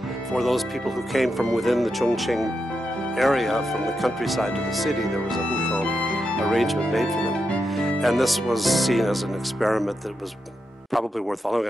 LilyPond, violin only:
\new Staff \with { instrumentName = "Violin" } { \time 4/4 \key c \major \tempo 4 = 111 e''2 e'''8 c'''8 b''8 a''8 | g''1 | e''2 e'''4 c'''8. a''16 | g''8. f''16 a''8. g''16 f''8 e''8 d''4 |
c''8 r2. r8 | }